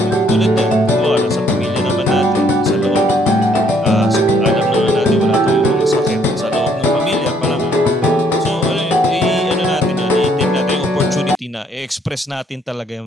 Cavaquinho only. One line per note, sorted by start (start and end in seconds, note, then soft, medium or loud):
0.00 0.10 A4 soft
0.00 0.10 C#5 soft
0.00 0.11 F#5 soft
0.11 0.21 D4 medium
0.11 0.22 A4 medium
0.11 0.22 C#5 medium
0.11 0.22 F#5 medium
0.43 0.56 A4 soft
0.43 0.57 C#5 soft
0.43 0.57 F#5 soft
0.57 0.71 D4 medium
0.57 0.72 A4 medium
0.57 0.70 C#5 medium
0.57 0.69 F#5 medium
0.71 0.87 A4 soft
0.71 0.86 C#5 soft
0.71 0.86 F#5 soft
0.88 1.15 D4 medium
0.88 1.16 A4 medium
0.88 1.17 B4 medium
0.88 1.17 D5 medium
1.16 1.60 D4 soft
1.16 1.61 A4 medium
1.16 1.61 B4 medium
1.16 1.62 D5 medium
1.63 1.75 A4 soft
1.63 1.76 B4 soft
1.63 1.77 D5 soft
1.76 1.90 D4 medium
1.76 1.90 A4 medium
1.76 1.90 B4 medium
1.76 1.88 D5 medium
1.89 2.06 A4 soft
1.89 2.05 B4 soft
1.89 2.04 D5 soft
2.07 2.21 F#4 medium
2.07 2.21 G4 medium
2.07 2.22 B4 medium
2.07 2.22 D5 medium
2.22 2.31 F#4 medium
2.22 2.31 G4 medium
2.22 2.31 B4 medium
2.22 2.32 D5 medium
2.35 2.48 F#4 soft
2.35 2.48 G4 soft
2.35 2.49 B4 soft
2.35 2.49 D5 medium
2.49 2.59 F#4 medium
2.49 2.59 G4 medium
2.49 2.60 B4 medium
2.49 2.60 D5 medium
2.82 2.94 G4 soft
2.82 2.95 B4 soft
2.82 2.95 D5 soft
2.95 3.09 F#4 medium
2.95 3.09 G4 medium
2.95 3.09 B4 medium
2.95 3.07 D5 medium
3.08 3.25 G4 soft
3.08 3.24 B4 soft
3.08 3.24 D5 soft
3.26 3.53 G4 medium
3.26 3.54 A4 medium
3.26 3.55 C#5 medium
3.26 3.55 G5 medium
3.54 3.99 G4 soft
3.54 3.99 A4 soft
3.54 3.99 C#5 soft
3.54 3.99 G5 medium
4.00 4.13 A4 soft
4.00 4.14 C#5 soft
4.00 4.14 G5 soft
4.13 4.28 G4 medium
4.13 4.28 A4 medium
4.13 4.28 C#5 medium
4.13 4.27 G5 medium
4.28 4.44 A4 soft
4.28 4.43 C#5 soft
4.28 4.43 G5 soft
4.45 4.59 G4 medium
4.45 4.59 A4 medium
4.45 4.60 C#5 medium
4.45 4.60 G5 medium
4.61 4.69 G4 medium
4.61 4.70 A4 medium
4.61 4.70 C#5 medium
4.61 4.70 G5 medium
4.74 4.86 G4 soft
4.74 4.86 A4 medium
4.74 4.87 C#5 soft
4.74 4.87 G5 medium
4.87 4.98 G4 medium
4.87 4.98 A4 medium
4.87 4.98 C#5 medium
4.87 4.98 G5 medium
5.20 5.32 A4 soft
5.20 5.32 C#5 soft
5.20 5.33 G5 soft
5.32 5.47 G4 medium
5.32 5.47 A4 medium
5.32 5.46 C#5 medium
5.32 5.45 G5 medium
5.46 5.62 A4 soft
5.46 5.62 C#5 soft
5.46 5.61 G5 soft
5.63 5.91 F#4 medium
5.63 5.92 A4 medium
5.63 5.93 C#5 medium
5.63 5.93 D5 medium
5.92 6.37 F#4 soft
5.92 6.37 A4 soft
5.92 6.37 C#5 soft
5.92 6.38 D5 medium
6.39 6.51 A4 soft
6.39 6.52 C#5 soft
6.39 6.52 D5 medium
6.52 6.66 F#4 medium
6.52 6.66 A4 medium
6.52 6.65 C#5 medium
6.52 6.64 D5 medium
6.65 6.82 A4 soft
6.65 6.81 C#5 soft
6.65 6.81 D5 soft
6.83 6.97 D4 medium
6.83 6.97 G#4 medium
6.83 6.98 B4 medium
6.83 6.98 E5 medium
6.99 7.08 D4 medium
6.99 7.08 G#4 medium
6.99 7.08 B4 medium
6.99 7.08 E5 medium
7.12 7.24 D4 soft
7.12 7.25 G#4 medium
7.12 7.25 B4 medium
7.12 7.26 E5 soft
7.26 7.36 D4 medium
7.26 7.36 G#4 medium
7.26 7.36 B4 medium
7.26 7.37 E5 medium
7.59 7.71 G#4 soft
7.59 7.71 B4 soft
7.59 7.72 E5 soft
7.71 7.86 D4 medium
7.71 7.85 G#4 medium
7.71 7.85 B4 medium
7.71 7.83 E5 medium
7.85 8.01 G#4 soft
7.85 8.00 B4 soft
7.85 8.00 E5 soft
8.02 8.29 G4 medium
8.02 8.30 A4 medium
8.02 8.31 C#5 medium
8.02 8.31 E5 medium
8.30 8.75 G4 medium
8.30 8.75 A4 medium
8.30 8.76 C#5 medium
8.30 8.76 E5 medium
8.78 8.90 A4 soft
8.78 8.91 C#5 soft
8.78 8.91 E5 medium
8.90 9.05 G4 medium
8.90 9.05 A4 medium
8.90 9.04 C#5 medium
8.90 9.03 E5 medium
9.04 9.20 A4 soft
9.04 9.20 C#5 soft
9.04 9.19 E5 soft
9.21 9.35 E4 medium
9.21 9.36 A4 medium
9.21 9.36 C#5 medium
9.21 9.36 F#5 medium
9.37 9.46 E4 medium
9.37 9.46 A4 medium
9.37 9.46 C#5 medium
9.37 9.46 F#5 medium
9.49 9.62 E4 soft
9.49 9.62 A4 soft
9.49 9.63 C#5 medium
9.49 9.63 F#5 medium
9.63 9.74 E4 medium
9.63 9.74 A4 medium
9.63 9.74 C#5 medium
9.63 9.75 F#5 medium
9.96 10.10 A4 soft
9.96 10.10 C#5 soft
9.96 10.10 F#5 soft
10.10 10.24 E4 medium
10.10 10.24 A4 medium
10.10 10.23 C#5 medium
10.10 10.22 F#5 medium
10.23 10.40 A4 soft
10.23 10.39 C#5 soft
10.23 10.38 F#5 soft
10.41 10.68 D4 medium
10.41 10.69 A4 medium
10.41 10.70 B4 medium
10.41 10.71 D5 medium
10.70 11.14 D4 medium
10.70 11.14 A4 medium
10.70 11.15 B4 medium
10.70 11.15 D5 medium
11.16 11.29 A4 soft
11.16 11.30 B4 medium
11.16 11.30 D5 soft
11.29 11.35 D4 medium
11.29 11.35 A4 medium
11.29 11.35 B4 medium
11.29 11.35 D5 medium